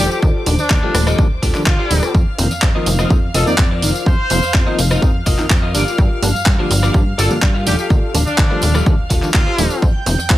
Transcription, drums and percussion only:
0.11 tambourine soft
0.22 kick loud
0.22 tambourine soft
0.46 open hi-hat loud
0.46 tambourine medium
0.59 tambourine soft
0.70 kick loud
0.70 clap loud
0.70 tambourine soft
0.95 cross-stick medium
0.95 open hi-hat loud
0.95 tambourine medium
1.07 cross-stick medium
1.07 tambourine medium
1.19 kick loud
1.19 tambourine soft
1.43 kick medium
1.43 open hi-hat loud
1.43 tambourine medium
1.54 clap soft
1.54 tambourine soft
1.66 kick loud
1.66 clap loud
1.66 tambourine soft
1.91 open hi-hat loud
1.91 tambourine medium
2.03 cross-stick medium
2.03 tambourine soft
2.15 kick loud
2.15 tambourine soft
2.38 open hi-hat loud
2.38 tambourine medium
2.51 tambourine medium
2.62 kick loud
2.62 clap loud
2.86 open hi-hat loud
2.86 tambourine medium
2.99 cross-stick medium
2.99 tambourine soft
3.10 kick loud
3.10 tambourine soft
3.34 open hi-hat loud
3.34 tambourine medium
3.47 tambourine soft
3.58 kick loud
3.58 clap loud
3.82 open hi-hat loud
3.82 tambourine medium
3.96 tambourine medium
4.06 kick loud
4.06 tambourine soft
4.30 open hi-hat loud
4.30 tambourine medium
4.43 tambourine medium
4.54 kick loud
4.54 clap loud
4.54 tambourine soft
4.79 open hi-hat loud
4.79 tambourine loud
4.91 cross-stick medium
4.91 tambourine medium
5.02 kick loud
5.02 tambourine soft
5.26 kick medium
5.26 open hi-hat loud
5.26 tambourine loud
5.39 clap soft
5.39 tambourine medium
5.50 kick loud
5.50 clap loud
5.50 tambourine soft
5.74 open hi-hat loud
5.74 tambourine medium
5.88 tambourine medium
5.98 kick loud
5.98 tambourine soft
6.23 open hi-hat loud
6.23 tambourine medium
6.36 tambourine medium
6.46 kick loud
6.46 clap loud
6.71 open hi-hat loud
6.71 tambourine medium
6.83 cross-stick medium
6.83 tambourine medium
6.94 kick loud
6.94 tambourine soft
7.19 open hi-hat loud
7.19 tambourine loud
7.30 tambourine medium
7.42 kick loud
7.42 clap loud
7.42 tambourine soft
7.66 open hi-hat loud
7.66 tambourine loud
7.79 tambourine medium
7.90 kick loud
7.90 tambourine soft
8.15 open hi-hat loud
8.15 tambourine loud
8.27 tambourine medium
8.38 kick loud
8.38 clap loud
8.62 open hi-hat loud
8.62 tambourine medium
8.75 cross-stick medium
8.75 tambourine medium
8.86 kick loud
8.86 tambourine soft
9.10 kick medium
9.10 open hi-hat loud
9.10 tambourine loud
9.22 clap soft
9.22 tambourine soft
9.34 kick loud
9.34 clap loud
9.34 tambourine soft
9.58 open hi-hat loud
9.58 tambourine loud
9.70 tambourine medium
9.82 kick loud
9.82 tambourine soft
10.06 open hi-hat loud
10.06 tambourine medium
10.20 tambourine medium
10.30 kick loud
10.30 clap loud
10.30 tambourine soft

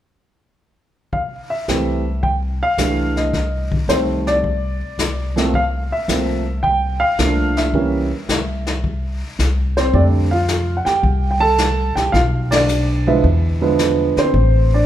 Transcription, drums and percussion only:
1.13 brush sweep soft
1.13 kick soft
1.68 snare soft
1.68 hi-hat pedal soft
2.23 brush sweep soft
2.23 kick soft
2.78 snare soft
2.78 hi-hat pedal soft
3.17 snare soft
3.33 brush sweep soft
3.33 kick soft
3.33 snare soft
3.72 kick soft
3.89 snare soft
3.89 hi-hat pedal soft
4.27 snare soft
4.44 brush sweep soft
4.44 kick soft
4.99 snare soft
4.99 hi-hat pedal medium
5.37 snare soft
5.54 brush sweep soft
5.54 kick soft
6.09 snare soft
6.09 hi-hat pedal medium
6.64 brush sweep soft
6.64 kick soft
7.19 snare soft
7.19 hi-hat pedal soft
7.57 snare soft
7.73 brush sweep soft
7.73 kick soft
8.29 snare soft
8.29 hi-hat pedal medium
8.67 snare soft
8.84 brush sweep soft
8.84 kick soft
9.39 snare soft
9.39 hi-hat pedal soft
9.77 snare soft
9.93 brush sweep soft
9.93 kick soft
10.48 snare soft
10.48 hi-hat pedal soft
10.86 snare soft
11.03 brush sweep soft
11.03 kick soft
11.58 snare soft
11.58 hi-hat pedal soft
11.97 snare soft
12.14 brush sweep soft
12.14 kick soft
12.14 snare soft
12.52 snare medium
12.52 ride soft
12.69 hi-hat pedal soft
13.24 brush sweep soft
13.24 kick soft
13.79 snare soft
13.79 hi-hat pedal medium
14.17 snare soft
14.34 brush sweep soft
14.34 kick soft

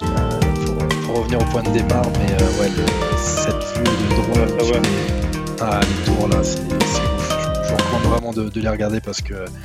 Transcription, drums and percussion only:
0.07 closed hi-hat medium
0.17 kick medium
0.17 closed hi-hat medium
0.31 closed hi-hat medium
0.42 kick loud
0.42 closed hi-hat medium
0.56 closed hi-hat medium
0.66 closed hi-hat medium
0.80 closed hi-hat soft
0.91 cross-stick loud
0.91 closed hi-hat medium
1.05 closed hi-hat soft
1.16 closed hi-hat soft
1.29 closed hi-hat soft
1.40 kick medium
1.40 closed hi-hat medium
1.40 high tom soft
1.54 closed hi-hat medium
1.65 closed hi-hat medium
1.65 mid tom medium
1.79 closed hi-hat medium
1.90 closed hi-hat medium
1.90 mid tom medium
2.04 closed hi-hat soft
2.04 mid tom medium
2.15 closed hi-hat medium
2.15 floor tom medium
2.28 closed hi-hat medium
2.28 floor tom medium
2.39 kick loud
2.39 closed hi-hat medium
2.39 crash medium
2.53 closed hi-hat medium
2.64 closed hi-hat medium
2.77 closed hi-hat soft
2.87 snare loud
2.87 clap medium
2.87 closed hi-hat medium
3.01 closed hi-hat medium
3.12 kick medium
3.12 closed hi-hat medium
3.26 closed hi-hat soft
3.37 closed hi-hat medium
3.51 closed hi-hat medium
3.61 closed hi-hat medium
3.75 closed hi-hat medium
3.86 snare loud
3.86 clap medium
3.86 closed hi-hat medium
4.00 closed hi-hat medium
4.11 kick medium
4.11 open hi-hat medium
4.24 closed hi-hat medium
4.35 kick loud
4.35 closed hi-hat loud
4.49 closed hi-hat medium
4.60 closed hi-hat medium
4.73 closed hi-hat soft
4.84 snare loud
4.84 clap medium
4.84 closed hi-hat medium
4.98 closed hi-hat medium
5.09 kick medium
5.09 closed hi-hat soft
5.22 closed hi-hat soft
5.33 closed hi-hat medium
5.47 closed hi-hat medium
5.58 closed hi-hat medium
5.72 closed hi-hat medium
5.82 snare loud
5.82 clap medium
5.82 closed hi-hat medium
5.96 closed hi-hat medium
6.07 kick medium
6.07 open hi-hat medium
6.21 closed hi-hat medium
6.32 kick loud
6.32 closed hi-hat loud
6.45 closed hi-hat medium
6.56 closed hi-hat medium
6.70 closed hi-hat soft
6.81 snare loud
6.81 clap medium
6.81 closed hi-hat medium
6.95 closed hi-hat medium
7.05 kick medium
7.05 closed hi-hat soft
7.19 closed hi-hat soft
7.30 closed hi-hat medium
7.44 closed hi-hat medium
7.55 closed hi-hat medium
7.68 closed hi-hat medium
7.79 snare loud
7.79 clap medium
7.79 closed hi-hat medium
7.93 closed hi-hat medium
8.04 kick medium
8.04 open hi-hat medium

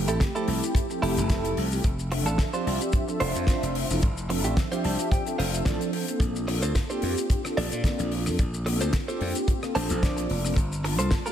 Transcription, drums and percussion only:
0.08 closed hi-hat medium
0.08 shaker medium
0.20 kick loud
0.20 snare loud
0.20 closed hi-hat medium
0.20 shaker medium
0.36 shaker soft
0.48 open hi-hat medium
0.63 closed hi-hat medium
0.63 shaker medium
0.75 kick loud
0.75 closed hi-hat medium
0.75 shaker medium
0.90 shaker soft
1.03 open hi-hat loud
1.17 closed hi-hat soft
1.17 shaker medium
1.30 kick loud
1.30 snare loud
1.30 closed hi-hat medium
1.30 shaker medium
1.45 closed hi-hat medium
1.45 shaker soft
1.57 open hi-hat loud
1.72 shaker medium
1.84 kick loud
1.84 closed hi-hat medium
1.84 shaker medium
1.99 shaker soft
2.11 open hi-hat loud
2.26 closed hi-hat medium
2.26 shaker medium
2.38 kick medium
2.38 snare loud
2.38 closed hi-hat medium
2.38 shaker medium
2.54 shaker soft
2.67 open hi-hat medium
2.81 closed hi-hat medium
2.81 shaker medium
2.92 kick loud
2.92 closed hi-hat medium
2.92 shaker medium
3.08 shaker soft
3.20 open hi-hat loud
3.35 closed hi-hat soft
3.35 shaker medium
3.47 kick loud
3.47 snare loud
3.47 closed hi-hat medium
3.47 shaker medium
3.63 closed hi-hat medium
3.63 shaker soft
3.75 open hi-hat loud
3.90 shaker medium
4.02 kick loud
4.02 closed hi-hat medium
4.02 shaker medium
4.17 shaker soft
4.30 open hi-hat loud
4.44 closed hi-hat medium
4.44 shaker medium
4.57 kick loud
4.57 snare loud
4.57 closed hi-hat medium
4.57 shaker medium
4.72 closed hi-hat soft
4.72 shaker medium
4.84 open hi-hat medium
4.99 closed hi-hat medium
4.99 shaker medium
5.12 kick loud
5.12 closed hi-hat medium
5.12 shaker medium
5.27 closed hi-hat soft
5.27 shaker soft
5.40 open hi-hat loud
5.54 closed hi-hat medium
5.54 shaker medium
5.65 kick loud
5.65 snare loud
5.65 closed hi-hat medium
5.65 shaker medium
5.81 closed hi-hat soft
5.81 shaker soft
5.93 open hi-hat loud
6.08 closed hi-hat soft
6.08 shaker medium
6.20 kick loud
6.20 closed hi-hat medium
6.20 shaker medium
6.36 shaker medium
6.48 cross-stick medium
6.48 open hi-hat loud
6.63 closed hi-hat medium
6.63 shaker medium
6.75 kick loud
6.75 snare loud
6.75 closed hi-hat medium
6.75 shaker medium
6.90 shaker soft
7.02 open hi-hat medium
7.18 closed hi-hat medium
7.18 shaker medium
7.30 kick loud
7.30 closed hi-hat medium
7.30 shaker medium
7.45 cross-stick medium
7.45 shaker medium
7.57 open hi-hat medium
7.72 closed hi-hat medium
7.72 shaker medium
7.84 kick loud
7.84 snare loud
7.84 closed hi-hat medium
7.84 shaker medium
7.99 closed hi-hat soft
7.99 shaker soft
8.12 open hi-hat medium
8.26 cross-stick medium
8.26 shaker medium
8.39 kick loud
8.39 closed hi-hat medium
8.39 shaker medium
8.54 shaker medium
8.66 cross-stick medium
8.66 open hi-hat loud
8.81 closed hi-hat medium
8.81 shaker medium
8.93 kick loud
8.93 snare loud
8.93 closed hi-hat medium
8.93 shaker medium
9.09 shaker soft
9.21 open hi-hat medium
9.35 closed hi-hat medium
9.35 shaker medium
9.48 kick loud
9.48 closed hi-hat medium
9.48 shaker medium
9.63 cross-stick medium
9.63 shaker soft
9.75 open hi-hat medium
9.90 closed hi-hat medium
9.90 shaker medium
10.03 kick loud
10.03 snare loud
10.03 closed hi-hat medium
10.03 shaker medium
10.17 closed hi-hat medium
10.17 shaker medium
10.30 open hi-hat medium
10.45 cross-stick medium
10.45 shaker medium
10.56 kick loud
10.56 closed hi-hat medium
10.56 shaker medium
10.72 shaker medium
10.85 cross-stick medium
10.85 open hi-hat medium
10.99 closed hi-hat medium
10.99 shaker medium
11.11 kick loud
11.11 snare loud
11.11 closed hi-hat medium
11.11 shaker medium
11.26 shaker medium

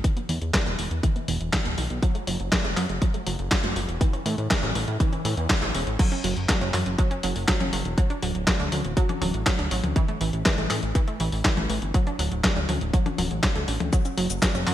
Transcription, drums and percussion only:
0.04 kick loud
0.04 closed hi-hat medium
0.17 closed hi-hat soft
0.29 open hi-hat loud
0.42 closed hi-hat soft
0.54 kick loud
0.54 snare loud
0.54 clap medium
0.54 closed hi-hat medium
0.66 closed hi-hat soft
0.79 open hi-hat loud
0.91 closed hi-hat soft
1.03 kick loud
1.03 closed hi-hat medium
1.16 closed hi-hat soft
1.28 open hi-hat loud
1.41 closed hi-hat soft
1.53 kick loud
1.53 snare loud
1.53 clap medium
1.53 closed hi-hat medium
1.65 closed hi-hat soft
1.78 open hi-hat loud
1.90 closed hi-hat soft
2.03 kick loud
2.03 closed hi-hat medium
2.15 closed hi-hat soft
2.27 open hi-hat loud
2.40 closed hi-hat soft
2.52 kick loud
2.52 snare loud
2.52 clap medium
2.52 closed hi-hat medium
2.65 closed hi-hat soft
2.77 clap medium
2.77 open hi-hat medium
2.89 closed hi-hat soft
3.02 kick loud
3.02 closed hi-hat medium
3.14 closed hi-hat soft
3.27 open hi-hat loud
3.39 closed hi-hat soft
3.51 kick loud
3.51 snare loud
3.51 clap medium
3.51 closed hi-hat medium
3.64 closed hi-hat soft
3.76 open hi-hat loud
3.89 closed hi-hat soft
4.01 kick loud
4.01 closed hi-hat medium
4.13 closed hi-hat soft
4.26 open hi-hat loud
4.38 closed hi-hat soft
4.51 kick loud
4.51 snare loud
4.51 clap medium
4.51 closed hi-hat medium
4.63 closed hi-hat soft
4.75 open hi-hat loud
4.88 closed hi-hat soft
5.00 kick loud
5.00 closed hi-hat medium
5.13 closed hi-hat soft
5.25 open hi-hat loud
5.37 closed hi-hat soft
5.50 kick loud
5.50 snare loud
5.50 clap medium
5.50 closed hi-hat medium
5.62 closed hi-hat soft
5.75 open hi-hat loud
5.87 closed hi-hat soft
5.99 kick loud
5.99 closed hi-hat loud
5.99 crash loud
6.12 closed hi-hat soft
6.24 open hi-hat loud
6.37 closed hi-hat soft
6.49 kick loud
6.49 snare loud
6.49 clap medium
6.49 closed hi-hat loud
6.61 closed hi-hat soft
6.74 clap medium
6.74 open hi-hat loud
6.74 high tom medium
6.86 closed hi-hat soft
6.98 kick loud
6.98 closed hi-hat medium
7.11 closed hi-hat soft
7.23 open hi-hat loud
7.36 open hi-hat medium
7.48 kick loud
7.48 snare loud
7.48 clap loud
7.48 closed hi-hat loud
7.61 closed hi-hat soft
7.61 high tom medium
7.73 open hi-hat loud
7.85 closed hi-hat soft
7.98 kick loud
7.98 closed hi-hat loud
8.10 closed hi-hat soft
8.22 open hi-hat loud
8.35 closed hi-hat soft
8.47 kick loud
8.47 snare loud
8.47 clap loud
8.47 closed hi-hat medium
8.60 closed hi-hat soft
8.72 open hi-hat loud
8.72 high tom medium
8.84 closed hi-hat soft
8.97 kick loud
8.97 closed hi-hat medium
9.09 closed hi-hat soft
9.09 high tom medium
9.22 open hi-hat loud
9.22 high tom medium
9.34 closed hi-hat soft
9.46 kick loud
9.46 snare loud
9.46 clap loud
9.46 closed hi-hat loud
9.59 closed hi-hat soft
9.71 open hi-hat loud
9.84 closed hi-hat soft
9.84 high tom medium
9.96 kick loud
9.96 closed hi-hat medium
10.08 closed hi-hat soft
10.21 open hi-hat loud
10.33 closed hi-hat soft
10.46 kick loud
10.46 snare loud
10.46 clap medium
10.46 closed hi-hat medium
10.58 closed hi-hat soft
10.70 clap medium
10.70 open hi-hat loud
10.70 high tom medium
10.83 closed hi-hat soft
10.95 kick loud
10.95 closed hi-hat medium
11.08 closed hi-hat soft
11.20 open hi-hat loud
11.32 open hi-hat medium
11.45 kick loud
11.45 snare loud
11.45 clap medium
11.45 closed hi-hat medium
11.57 closed hi-hat soft
11.57 high tom medium
11.70 open hi-hat loud
11.82 closed hi-hat soft
11.94 kick loud
11.94 closed hi-hat medium
12.07 closed hi-hat soft
12.19 open hi-hat loud
12.32 closed hi-hat soft
12.44 kick loud
12.44 snare loud
12.44 clap medium
12.44 closed hi-hat medium
12.56 closed hi-hat soft
12.69 open hi-hat loud
12.69 high tom medium
12.81 closed hi-hat soft
12.94 kick loud
12.94 closed hi-hat medium
13.06 closed hi-hat soft
13.06 high tom medium
13.18 open hi-hat loud
13.18 high tom medium
13.31 closed hi-hat soft
13.43 kick loud
13.43 snare loud
13.43 clap medium
13.43 closed hi-hat medium
13.56 closed hi-hat soft
13.68 open hi-hat loud
13.80 closed hi-hat soft
13.80 high tom medium
13.93 kick loud
13.93 closed hi-hat medium
13.93 cabasa medium
14.05 closed hi-hat soft
14.05 cabasa soft
14.18 open hi-hat loud
14.30 closed hi-hat soft
14.30 cabasa medium
14.42 kick loud
14.42 snare loud
14.42 clap medium
14.42 closed hi-hat medium
14.42 cabasa medium
14.55 closed hi-hat soft
14.55 cabasa soft
14.67 clap medium
14.67 open hi-hat loud
14.67 high tom medium

